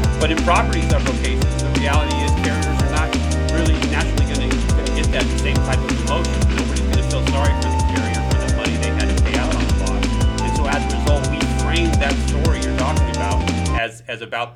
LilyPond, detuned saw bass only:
\new Staff \with { instrumentName = "Detuned saw bass" } { \clef bass \time 4/4 \key c \major \tempo 4 = 174 c,8. r16 c,2. | c,4 ees,4.~ ees,16 f,8. c,8~ | c,8. r16 ees,4 c,4 d,8 g,,8 | a,,2~ a,,8 e,,8 c,4~ |
c,8. r16 c,2. | c,4 ees,4.~ ees,16 f,8. c,8~ | c,8. r16 ees,4 c,4~ c,16 g,,16 bes,,8 | a,,2~ a,,8 e,,8 c,4~ |
c,8. r16 c,2. | c,4 ees,4.~ ees,16 f,8. c,8 | }